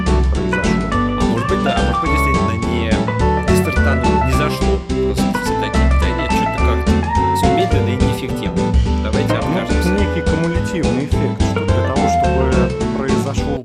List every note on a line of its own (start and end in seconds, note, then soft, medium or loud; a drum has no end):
0.06 0.34 C2 medium
0.06 0.17 D3 medium
0.06 0.18 F#3 medium
0.06 0.18 A3 medium
0.06 0.18 E4 medium
0.06 0.18 F#4 medium
0.06 kick soft
0.06 snare medium
0.06 hi-hat pedal medium
0.06 ride medium
0.23 ride soft
0.35 0.63 B1 medium
0.35 0.54 D3 medium
0.35 0.54 F#3 medium
0.35 0.55 A3 medium
0.35 0.55 E4 medium
0.35 0.55 F#4 medium
0.35 kick soft
0.35 ride medium
0.53 0.63 B4 loud
0.63 0.91 A1 medium
0.63 0.74 D3 medium
0.63 0.75 F#3 medium
0.63 0.75 A3 medium
0.63 0.75 E4 medium
0.63 0.75 F#4 medium
0.63 0.91 E5 medium
0.63 kick soft
0.63 snare medium
0.63 hi-hat pedal medium
0.63 ride medium
0.81 ride soft
0.92 1.19 G1 medium
0.92 1.11 G3 medium
0.92 1.11 B3 medium
0.92 1.11 D4 medium
0.92 1.12 A4 medium
0.92 1.08 D5 loud
0.92 kick soft
0.92 ride medium
1.09 1.20 D5 loud
1.20 1.48 A1 loud
1.20 1.31 G3 medium
1.20 1.31 B3 medium
1.20 1.31 D4 medium
1.20 1.31 A4 medium
1.20 kick soft
1.20 snare medium
1.20 hi-hat pedal medium
1.20 ride medium
1.37 1.65 D5 medium
1.37 ride soft
1.48 1.76 B1 medium
1.48 1.68 G3 medium
1.48 1.68 B3 medium
1.48 1.68 D4 medium
1.48 1.68 A4 medium
1.48 kick soft
1.48 ride medium
1.58 snare soft
1.66 1.77 F5 medium
1.66 snare soft
1.77 1.93 C2 medium
1.77 1.88 G3 medium
1.77 1.88 B3 medium
1.77 1.89 D4 medium
1.77 1.89 A4 medium
1.77 1.93 G5 loud
1.77 kick soft
1.77 snare medium
1.77 hi-hat pedal medium
1.77 ride medium
1.94 2.04 D6 medium
1.94 muted upright bass stroke soft
1.94 ride soft
2.05 2.33 C#2 medium
2.05 2.25 E3 medium
2.05 2.25 G3 medium
2.05 2.25 C#4 medium
2.05 2.25 E4 medium
2.05 2.25 A4 medium
2.05 2.87 C#6 loud
2.05 kick soft
2.05 ride medium
2.34 2.61 F#2 loud
2.34 2.45 E3 medium
2.34 2.45 G3 medium
2.34 2.45 C#4 medium
2.34 2.45 E4 medium
2.34 2.45 A4 medium
2.34 kick soft
2.34 snare medium
2.34 hi-hat pedal medium
2.34 ride medium
2.62 2.90 E2 medium
2.62 2.81 E3 medium
2.62 2.81 G3 medium
2.62 2.82 C#4 medium
2.62 2.81 E4 medium
2.62 2.82 A4 medium
2.62 kick soft
2.62 ride medium
2.91 3.18 A2 medium
2.91 3.02 E3 medium
2.91 3.02 G3 medium
2.91 3.02 C#4 medium
2.91 3.02 E4 medium
2.91 3.02 A4 medium
2.91 kick soft
2.91 snare medium
2.91 hi-hat pedal medium
2.91 ride medium
3.08 3.19 B4 loud
3.19 3.46 D2 medium
3.19 3.38 D3 medium
3.19 3.38 F#3 medium
3.19 3.39 A3 medium
3.19 3.39 D4 medium
3.19 3.39 F#4 medium
3.19 3.37 A4 medium
3.19 kick soft
3.19 ride medium
3.37 3.47 D5 medium
3.47 3.75 F#2 loud
3.47 3.58 D3 medium
3.47 3.58 F#3 medium
3.47 3.59 A3 medium
3.47 3.59 D4 medium
3.47 3.59 F#4 medium
3.47 3.64 E5 loud
3.47 kick soft
3.47 snare medium
3.47 hi-hat pedal medium
3.47 ride medium
3.65 3.75 D5 medium
3.76 4.03 E2 medium
3.76 3.95 D3 medium
3.76 3.95 F#3 medium
3.76 3.95 A3 medium
3.76 3.96 D4 medium
3.76 3.95 F#4 medium
3.76 3.92 B4 medium
3.76 kick soft
3.76 ride medium
3.93 4.04 E5 medium
4.04 4.31 D2 medium
4.04 4.15 D3 medium
4.04 4.15 F#3 medium
4.04 4.15 A3 medium
4.04 4.15 D4 medium
4.04 4.15 F#4 medium
4.04 4.20 A5 medium
4.04 kick soft
4.04 snare medium
4.04 hi-hat pedal medium
4.04 ride medium
4.21 4.32 E5 medium
4.32 4.60 C2 medium
4.32 4.52 C3 medium
4.32 4.52 G3 medium
4.32 4.52 C4 medium
4.32 4.52 E4 medium
4.32 4.52 G4 medium
4.32 4.49 D5 loud
4.32 kick soft
4.32 ride medium
4.50 4.60 C5 loud
4.61 4.77 B1 medium
4.61 4.72 C3 medium
4.61 4.72 G3 medium
4.61 4.72 C4 medium
4.61 4.72 E4 medium
4.61 4.72 G4 medium
4.61 kick soft
4.61 snare medium
4.61 hi-hat pedal medium
4.61 ride medium
4.77 muted upright bass stroke soft
4.89 5.16 C2 medium
4.89 5.08 C3 medium
4.89 5.08 G3 medium
4.89 5.08 C4 medium
4.89 5.09 E4 medium
4.89 5.09 G4 medium
4.89 kick soft
4.89 ride medium
5.17 5.45 G1 medium
5.17 5.28 C3 medium
5.17 5.28 G3 medium
5.17 5.28 C4 medium
5.17 5.28 E4 medium
5.17 5.29 G4 medium
5.17 kick soft
5.17 snare medium
5.17 hi-hat pedal medium
5.17 ride medium
5.35 5.45 B4 loud
5.45 5.73 A1 medium
5.45 5.65 E3 medium
5.45 5.65 A3 medium
5.45 5.65 C4 medium
5.45 5.65 E4 medium
5.45 5.62 A4 medium
5.45 5.65 A4 medium
5.45 kick soft
5.45 ride medium
5.63 5.74 D5 medium
5.73 6.01 C2 loud
5.73 5.84 E3 medium
5.73 5.85 A3 medium
5.73 5.85 C4 medium
5.73 5.85 E4 medium
5.73 5.85 A4 medium
5.73 5.90 E5 loud
5.73 kick soft
5.73 snare medium
5.73 hi-hat pedal medium
5.73 ride medium
5.91 6.02 D5 loud
5.91 ride medium
6.02 6.29 B1 medium
6.02 6.22 E3 medium
6.02 6.22 A3 medium
6.02 6.22 C4 medium
6.02 6.22 E4 medium
6.02 6.22 A4 medium
6.02 6.19 B4 medium
6.02 kick soft
6.02 ride medium
6.19 6.30 E5 loud
6.29 6.58 A1 medium
6.29 6.42 E3 medium
6.29 6.42 A3 medium
6.29 6.42 C4 medium
6.29 6.42 E4 medium
6.29 6.42 A4 medium
6.29 6.46 A5 medium
6.29 kick soft
6.29 snare medium
6.29 hi-hat pedal medium
6.29 ride medium
6.46 6.57 E5 medium
6.58 6.86 D2 medium
6.58 6.78 D3 medium
6.58 6.78 A3 medium
6.58 6.79 C4 medium
6.58 6.79 F#4 medium
6.58 6.79 A4 medium
6.58 6.73 D5 loud
6.58 kick soft
6.58 ride medium
6.75 6.86 D5 loud
6.86 7.14 E2 loud
6.86 6.98 D3 medium
6.86 6.98 A3 medium
6.86 6.98 C4 medium
6.86 6.98 F#4 medium
6.86 6.98 A4 medium
6.86 kick soft
6.86 snare medium
6.86 hi-hat pedal medium
6.86 ride medium
7.03 7.42 A#5 medium
7.03 ride soft
7.15 7.43 F#2 medium
7.15 7.35 D3 medium
7.15 7.35 A3 medium
7.15 7.35 C4 medium
7.15 7.35 F#4 medium
7.15 7.35 A4 medium
7.15 kick soft
7.15 ride medium
7.43 7.71 A2 medium
7.43 7.54 D3 medium
7.43 7.54 A3 medium
7.43 7.55 C4 medium
7.43 7.55 F#4 medium
7.43 7.55 A4 medium
7.43 7.60 F5 medium
7.43 kick soft
7.43 snare medium
7.43 hi-hat pedal medium
7.43 ride medium
7.59 7.71 D5 loud
7.59 snare soft
7.59 ride medium
7.71 7.99 G2 medium
7.71 7.91 G3 medium
7.71 7.91 B3 medium
7.71 7.91 D4 medium
7.71 7.91 A4 medium
7.71 7.88 A#4 loud
7.71 kick soft
7.71 ride medium
7.89 8.44 G4 loud
8.00 8.16 A2 loud
8.00 8.11 G3 medium
8.00 8.11 B3 medium
8.00 8.11 D4 medium
8.00 8.12 A4 medium
8.00 kick soft
8.00 snare medium
8.00 hi-hat pedal medium
8.00 ride medium
8.17 muted upright bass stroke soft
8.28 8.44 B2 medium
8.28 8.48 G3 medium
8.28 8.48 B3 medium
8.28 8.48 D4 medium
8.28 8.48 A4 medium
8.28 mid tom medium
8.45 muted upright bass stroke soft
8.45 high tom medium
8.56 8.84 A2 loud
8.56 8.67 G3 medium
8.56 8.68 B3 medium
8.56 8.68 D4 medium
8.56 8.68 A4 medium
8.56 snare medium
8.56 hi-hat pedal medium
8.74 kick medium
8.74 crash medium
8.85 9.12 D2 medium
8.85 9.04 G3 medium
8.85 9.05 B3 medium
8.85 9.05 D4 medium
8.85 9.05 A4 medium
8.85 kick soft
9.13 9.40 A1 loud
9.13 9.24 G3 medium
9.13 9.24 B3 medium
9.13 9.24 D4 medium
9.13 9.25 A4 medium
9.13 kick soft
9.13 snare medium
9.13 hi-hat pedal medium
9.13 ride medium
9.30 9.41 F4 medium
9.30 9.41 D5 medium
9.41 9.69 B1 medium
9.41 9.61 G3 medium
9.41 9.61 B3 medium
9.41 9.61 D4 medium
9.41 9.57 F4 medium
9.41 9.61 A4 medium
9.41 9.58 D5 medium
9.41 kick soft
9.41 ride medium
9.58 9.68 F4 medium
9.58 9.69 D5 medium
9.69 9.97 D2 medium
9.69 9.80 G3 medium
9.69 9.81 B3 medium
9.69 9.84 D4 medium
9.69 9.81 D4 medium
9.69 9.81 A4 medium
9.69 9.85 B4 medium
9.69 kick soft
9.69 snare medium
9.69 hi-hat pedal medium
9.69 ride medium
9.85 9.96 D4 medium
9.85 9.97 B4 medium
9.85 ride soft
9.98 10.25 E2 medium
9.98 10.17 E3 medium
9.98 10.17 B3 medium
9.98 10.14 D4 medium
9.98 10.18 D4 medium
9.98 10.18 G#4 medium
9.98 10.15 B4 medium
9.98 kick soft
9.98 ride medium
10.16 10.70 B4 medium
10.26 10.42 F#2 loud
10.26 10.37 E3 medium
10.26 10.37 B3 medium
10.26 10.38 D4 medium
10.26 10.38 G#4 medium
10.26 kick soft
10.26 snare medium
10.26 hi-hat pedal medium
10.26 ride medium
10.43 muted upright bass stroke soft
10.43 ride medium
10.54 10.70 G#2 medium
10.54 10.74 E3 medium
10.54 10.74 B3 medium
10.54 10.74 D4 medium
10.54 10.74 G#4 medium
10.54 kick soft
10.72 muted upright bass stroke soft
10.83 11.10 B2 medium
10.83 10.94 E3 medium
10.83 10.94 B3 medium
10.83 10.94 D4 medium
10.83 10.94 G#4 medium
10.83 kick soft
10.83 snare medium
10.83 hi-hat pedal medium
10.83 ride medium
11.00 ride soft
11.11 11.38 A2 medium
11.11 11.31 E3 medium
11.11 11.31 G3 medium
11.11 11.31 C4 medium
11.11 11.31 E4 medium
11.11 11.31 A4 medium
11.11 kick soft
11.11 ride medium
11.40 11.67 G2 medium
11.40 11.50 E3 medium
11.40 11.50 G3 medium
11.40 11.51 C4 medium
11.40 11.51 E4 medium
11.40 11.51 A4 medium
11.40 kick soft
11.40 snare medium
11.40 hi-hat pedal medium
11.40 ride medium
11.56 11.67 A#4 medium
11.68 11.95 F#2 medium
11.68 11.87 E3 medium
11.68 11.87 G3 medium
11.68 11.87 C4 medium
11.68 11.87 E4 medium
11.68 11.87 A4 medium
11.68 11.85 C5 medium
11.68 kick soft
11.68 ride medium
11.85 11.95 D5 medium
11.96 12.23 E2 medium
11.96 12.07 E3 medium
11.96 12.07 G3 medium
11.96 12.07 C4 medium
11.96 12.07 E4 medium
11.96 12.07 A4 medium
11.96 12.23 F5 loud
11.96 kick soft
11.96 snare medium
11.96 hi-hat pedal medium
11.96 ride medium
12.13 ride soft
12.23 12.52 D2 medium
12.23 12.43 D3 medium
12.23 12.43 F#3 medium
12.23 12.43 A3 medium
12.23 12.43 E4 medium
12.23 12.43 F#4 medium
12.23 12.40 C5 medium
12.23 kick soft
12.23 ride medium
12.41 12.51 A#4 medium
12.52 12.80 C2 medium
12.52 12.63 D3 medium
12.52 12.63 F#3 medium
12.52 12.63 A3 medium
12.52 12.63 E4 medium
12.52 12.63 F#4 medium
12.52 12.68 C5 medium
12.52 kick soft
12.52 snare medium
12.52 hi-hat pedal medium
12.52 ride medium
12.70 12.80 A4 medium
12.70 ride medium
12.80 12.96 B1 medium
12.80 13.00 D3 medium
12.80 13.00 F#3 medium
12.80 13.00 A3 medium
12.80 13.00 E4 medium
12.80 13.00 F#4 medium
12.80 kick soft
12.80 ride medium
12.97 muted upright bass stroke soft
13.08 13.36 A1 medium
13.08 13.19 D3 medium
13.08 13.19 F#3 medium
13.08 13.19 A3 medium
13.08 13.20 E4 medium
13.08 13.20 F#4 medium
13.08 kick soft
13.08 snare medium
13.08 hi-hat pedal medium
13.08 ride medium
13.26 ride medium
13.36 13.57 E1 medium
13.36 13.56 E3 medium
13.36 13.56 B3 medium
13.36 13.57 D4 medium
13.36 13.57 G4 medium
13.36 kick soft
13.36 ride medium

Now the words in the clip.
бы не произошло. А может быть, да, может быть, действительно не, не стартануло, не зашло. Просто все такие, да нет, что-то как-то все медленно и неэффективно. Давайте Ну, откажемся. некий кумулятивный эффект, что для того, чтобы произошел